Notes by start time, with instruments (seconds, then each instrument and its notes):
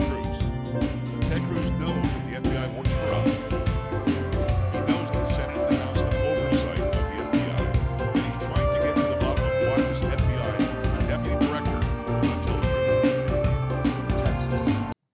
Already playing: upright piano D3, tonewheel organ D3 G3 A#3 G4, string section D5 G5 A#5 D6
0.00 upright bass D2, upright piano D5 A#5, kick, snare, closed hi-hat
0.23 upright piano A#4 G5, kick, closed hi-hat
0.40 upright bass C2, upright piano C3, tonewheel organ C4 F4, string section F5 A#5 C6, kick, closed hi-hat
0.65 upright bass A#1, upright piano F4 C5, closed hi-hat
0.73 upright piano A#3 D4 F4 C5
0.81 upright bass B1, kick, snare, closed hi-hat
1.05 upright piano F4 A4, snare, closed hi-hat
1.13 upright piano A#3 D4 F4 A#4
1.22 upright bass C2, upright piano C3, tonewheel organ F3 A3 C4 A4, string section C5 F5 A5, kick, snare
1.34 snare
1.46 upright bass A1, upright piano F4 C5
1.54 upright piano A3 C4 F4 C5, snare
1.62 upright bass C2, kick, high tom
1.87 upright piano A3 C4 F4 C5, clean electric guitar F4 A4, high tom
1.96 mid tom
2.04 upright bass C2, tonewheel organ E3 G3 C4 G4, clean electric guitar E4 G4, string section E5 G5, kick, snare, crash
2.44 upright bass C2, upright piano G3 C4 E4 G4, clean electric guitar C4 E4, kick, snare, crash
2.85 upright bass F1, horn section C4 E4 A4 C5, tonewheel organ A4 C5 E5 C6, kick, crash
3.09 upright bass A1, upright piano A3 C4 E4 F4 C5, ride
3.26 upright bass G1, snare, ride
3.50 upright piano A3 C4 E4 F4 C5, kick, ride
3.66 upright bass F1, horn section A3 C4 E4 A4, kick, ride
3.91 upright bass G1, upright piano A3 C4 E4 F4 C5, ride
3.99 horn section G3 C4 E4 G4
4.07 upright bass F1, snare, ride
4.32 upright piano A3 C4 E4 F4 D5, kick, ride
4.39 horn section F#3 A3 C4 F#4, snare
4.48 upright bass F#1, tonewheel organ C5 F#5 D6, kick, ride
4.72 upright bass G1, upright piano A3 D4 E4 F#4 C5, ride
4.80 horn section G3 G4
4.88 upright bass A1, horn section A3 C4 D4 A4, snare, ride
5.13 upright piano A3 D4 E4 F#4 C5, kick, ride
5.29 upright bass D2, horn section C4 E4 A4 C5, kick, ride
5.55 upright piano A3 D4 E4 F#4 D5, ride
5.71 upright bass F#1, snare, ride
5.94 upright piano A3 D4 E4 F#4 C5, kick, ride
6.10 upright bass G1, upright piano G2, horn section C4 F4 A4 C5, tonewheel organ A4 F5 G5 C6, kick, ride
6.35 upright bass C2, upright piano A3 D4 F4 G4 C5, ride
6.52 upright bass D2, snare, ride
6.76 upright piano A3 D4 F4 G4 D5, kick, ride
6.92 upright bass D2, horn section A3 C4 F4 A4, kick, ride
7.17 upright piano A3 D4 F4 G4 A4, ride
7.25 horn section G3 C4 D4 G4
7.33 upright bass B1, snare, ride
7.57 upright piano A3 D4 F4 G4 C5, kick, ride
7.65 horn section F3 A#3 F4
7.74 upright bass C2, upright piano C3, tonewheel organ A#4 G5, kick, ride
7.98 upright bass A1, upright piano A#3 C4 F4 G4 C5, ride
8.07 horn section A3 A4
8.15 upright bass A#1, horn section A#3 F4 G4 A#4, snare, ride
8.40 upright piano A#3 C4 F4 G4 C5, ride
8.54 upright bass C2, upright piano C3, horn section D4 G4 A#4 D5, tonewheel organ C5 E5 A#5 D6, kick, ride
8.79 upright bass E2, upright piano A#3 D4 E4 G4 C5, ride
8.96 upright bass E1, snare, ride
9.20 upright piano A#3 D4 E4 G4 C5, kick, snare, ride
9.35 upright bass F1, horn section C4 E4 A4 C5, tonewheel organ A4 G5 E6, kick, ride
9.61 upright bass A1, upright piano A3 E4 F4 G4 C5, ride
9.77 upright bass C2, snare, ride
10.01 upright piano A3 E4 F4 G4 C5, kick, ride
10.18 upright bass F1, horn section A3 C4 D#4 A4, tonewheel organ C5 A5 D#6, kick, ride
10.43 upright bass A1, upright piano A3 C4 D#4 F4 C5, ride
10.50 horn section G3 C4 D#4 G4
10.59 upright bass A1, snare, ride
10.84 upright piano A3 C4 D#4 F4 G4, kick, snare, ride
10.91 horn section F3 D4 F4, snare
11.00 upright bass A#1, upright piano A#2, tonewheel organ A#3 G5 D6, kick, ride
11.25 upright bass D2, upright piano A#3 D4 F4 G4 D5, ride
11.31 horn section G3 G4
11.40 upright bass F2, horn section A3 D4 F4 A4, snare, ride
11.65 upright piano A#3 D4 F4 G4 F5, kick, ride
11.80 upright bass D2, horn section A#3 D4 G4 A#4, kick, ride
12.06 upright bass A#1, upright piano A#3 D4 F4 G4 A4, ride
12.23 upright bass E1, snare, ride
12.46 upright piano A#3 D4 F4 G4 A4, kick, ride
12.56 snare
12.63 upright bass F1, horn section C4 G4 A4 C5, tonewheel organ A4, kick, ride
12.86 upright bass A1, upright piano A3 D4 F4 G4 C5, ride
13.03 upright bass C2, snare, ride
13.28 upright piano A3 D4 F4 G4 D5, kick, ride
13.43 upright bass C2, horn section A3 C4 D4 A4, kick, ride
13.69 upright piano A3 D4 F4 G4 C5, ride
13.75 horn section G3 C4 D4 G4
13.85 upright bass B1, snare, ride
14.09 upright piano A3 D4 F4 G4 D5, kick, ride
14.18 snare
14.24 upright bass C2, upright piano C3, horn section F3 A#3 F4, tonewheel organ A#3 G5 C6, kick, ride
14.47 upright bass F1, horn section A3 F4 A4, upright piano A#3 C4 F4, ride
14.52 upright piano G4 C5
14.67 upright bass G1, snare, ride